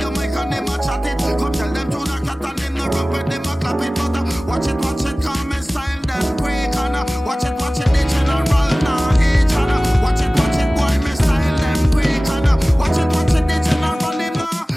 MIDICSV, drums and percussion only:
0, 0, Header, 1, 2, 480
1, 0, Start_track
1, 0, Tempo, 833333
1, 689, Time_signature, 4, 2, 24, 8
1, 8323, End_track
2, 0, Start_track
2, 0, Title_t, "Drums"
2, 4527, Note_on_c, 9, 49, 83
2, 4529, Note_on_c, 9, 36, 109
2, 4529, Note_on_c, 9, 42, 68
2, 4532, Note_on_c, 9, 82, 74
2, 4584, Note_off_c, 9, 49, 0
2, 4587, Note_off_c, 9, 36, 0
2, 4587, Note_off_c, 9, 42, 0
2, 4590, Note_off_c, 9, 82, 0
2, 4662, Note_on_c, 9, 42, 38
2, 4669, Note_on_c, 9, 82, 44
2, 4720, Note_off_c, 9, 42, 0
2, 4726, Note_off_c, 9, 82, 0
2, 4759, Note_on_c, 9, 42, 69
2, 4773, Note_on_c, 9, 82, 45
2, 4817, Note_off_c, 9, 42, 0
2, 4831, Note_off_c, 9, 82, 0
2, 4903, Note_on_c, 9, 36, 93
2, 4904, Note_on_c, 9, 42, 40
2, 4916, Note_on_c, 9, 82, 50
2, 4961, Note_off_c, 9, 36, 0
2, 4962, Note_off_c, 9, 42, 0
2, 4974, Note_off_c, 9, 82, 0
2, 5008, Note_on_c, 9, 42, 79
2, 5013, Note_on_c, 9, 82, 72
2, 5019, Note_on_c, 9, 38, 117
2, 5066, Note_off_c, 9, 42, 0
2, 5071, Note_off_c, 9, 82, 0
2, 5077, Note_off_c, 9, 38, 0
2, 5152, Note_on_c, 9, 82, 40
2, 5210, Note_off_c, 9, 82, 0
2, 5245, Note_on_c, 9, 36, 98
2, 5253, Note_on_c, 9, 42, 69
2, 5303, Note_off_c, 9, 36, 0
2, 5311, Note_off_c, 9, 42, 0
2, 5384, Note_on_c, 9, 36, 78
2, 5386, Note_on_c, 9, 42, 40
2, 5394, Note_on_c, 9, 82, 48
2, 5441, Note_off_c, 9, 36, 0
2, 5444, Note_off_c, 9, 42, 0
2, 5452, Note_off_c, 9, 82, 0
2, 5483, Note_on_c, 9, 42, 77
2, 5490, Note_on_c, 9, 82, 67
2, 5541, Note_off_c, 9, 42, 0
2, 5547, Note_off_c, 9, 82, 0
2, 5629, Note_on_c, 9, 42, 36
2, 5634, Note_on_c, 9, 82, 45
2, 5687, Note_off_c, 9, 42, 0
2, 5692, Note_off_c, 9, 82, 0
2, 5729, Note_on_c, 9, 36, 86
2, 5729, Note_on_c, 9, 42, 64
2, 5735, Note_on_c, 9, 82, 53
2, 5787, Note_off_c, 9, 36, 0
2, 5787, Note_off_c, 9, 42, 0
2, 5792, Note_off_c, 9, 82, 0
2, 5872, Note_on_c, 9, 42, 42
2, 5875, Note_on_c, 9, 82, 59
2, 5930, Note_off_c, 9, 42, 0
2, 5933, Note_off_c, 9, 82, 0
2, 5973, Note_on_c, 9, 42, 74
2, 5978, Note_on_c, 9, 38, 119
2, 5979, Note_on_c, 9, 82, 71
2, 6031, Note_off_c, 9, 42, 0
2, 6036, Note_off_c, 9, 38, 0
2, 6036, Note_off_c, 9, 82, 0
2, 6112, Note_on_c, 9, 82, 50
2, 6169, Note_off_c, 9, 82, 0
2, 6213, Note_on_c, 9, 42, 66
2, 6271, Note_off_c, 9, 42, 0
2, 6347, Note_on_c, 9, 42, 43
2, 6357, Note_on_c, 9, 82, 45
2, 6405, Note_off_c, 9, 42, 0
2, 6414, Note_off_c, 9, 82, 0
2, 6450, Note_on_c, 9, 36, 106
2, 6452, Note_on_c, 9, 42, 75
2, 6454, Note_on_c, 9, 82, 74
2, 6507, Note_off_c, 9, 36, 0
2, 6509, Note_off_c, 9, 42, 0
2, 6511, Note_off_c, 9, 82, 0
2, 6581, Note_on_c, 9, 42, 36
2, 6591, Note_on_c, 9, 82, 46
2, 6639, Note_off_c, 9, 42, 0
2, 6648, Note_off_c, 9, 82, 0
2, 6678, Note_on_c, 9, 42, 75
2, 6693, Note_on_c, 9, 82, 50
2, 6735, Note_off_c, 9, 42, 0
2, 6751, Note_off_c, 9, 82, 0
2, 6823, Note_on_c, 9, 36, 89
2, 6825, Note_on_c, 9, 42, 45
2, 6835, Note_on_c, 9, 82, 49
2, 6881, Note_off_c, 9, 36, 0
2, 6882, Note_off_c, 9, 42, 0
2, 6892, Note_off_c, 9, 82, 0
2, 6927, Note_on_c, 9, 42, 76
2, 6931, Note_on_c, 9, 82, 76
2, 6938, Note_on_c, 9, 38, 117
2, 6984, Note_off_c, 9, 42, 0
2, 6988, Note_off_c, 9, 82, 0
2, 6996, Note_off_c, 9, 38, 0
2, 7071, Note_on_c, 9, 82, 46
2, 7128, Note_off_c, 9, 82, 0
2, 7166, Note_on_c, 9, 36, 98
2, 7175, Note_on_c, 9, 42, 68
2, 7224, Note_off_c, 9, 36, 0
2, 7232, Note_off_c, 9, 42, 0
2, 7305, Note_on_c, 9, 36, 94
2, 7308, Note_on_c, 9, 42, 46
2, 7313, Note_on_c, 9, 82, 52
2, 7362, Note_off_c, 9, 36, 0
2, 7365, Note_off_c, 9, 42, 0
2, 7370, Note_off_c, 9, 82, 0
2, 7403, Note_on_c, 9, 42, 83
2, 7409, Note_on_c, 9, 82, 63
2, 7460, Note_off_c, 9, 42, 0
2, 7466, Note_off_c, 9, 82, 0
2, 7547, Note_on_c, 9, 42, 37
2, 7550, Note_on_c, 9, 82, 43
2, 7605, Note_off_c, 9, 42, 0
2, 7608, Note_off_c, 9, 82, 0
2, 7648, Note_on_c, 9, 42, 71
2, 7649, Note_on_c, 9, 36, 91
2, 7651, Note_on_c, 9, 82, 57
2, 7706, Note_off_c, 9, 42, 0
2, 7707, Note_off_c, 9, 36, 0
2, 7709, Note_off_c, 9, 82, 0
2, 7791, Note_on_c, 9, 42, 45
2, 7796, Note_on_c, 9, 82, 58
2, 7849, Note_off_c, 9, 42, 0
2, 7854, Note_off_c, 9, 82, 0
2, 7894, Note_on_c, 9, 82, 79
2, 7895, Note_on_c, 9, 42, 68
2, 7900, Note_on_c, 9, 38, 109
2, 7952, Note_off_c, 9, 42, 0
2, 7952, Note_off_c, 9, 82, 0
2, 7957, Note_off_c, 9, 38, 0
2, 8029, Note_on_c, 9, 82, 51
2, 8086, Note_off_c, 9, 82, 0
2, 8135, Note_on_c, 9, 42, 65
2, 8193, Note_off_c, 9, 42, 0
2, 8268, Note_on_c, 9, 42, 40
2, 8272, Note_on_c, 9, 82, 48
2, 8323, Note_off_c, 9, 42, 0
2, 8323, Note_off_c, 9, 82, 0
2, 8323, End_track
0, 0, End_of_file